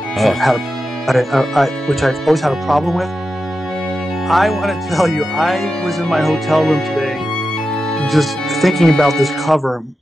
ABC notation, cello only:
X:1
M:6/8
L:1/8
Q:3/8=51
K:A
V:1 name="Cello" clef=bass
B,,3 C,3 | F,,3 F,,3 | G,,3 A,,3 | A,,3 D,3 |]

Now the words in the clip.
oh. had a, I, I, I, which I always had a problem with. I want to tell you, I was in my hotel room today, just thinking about this cover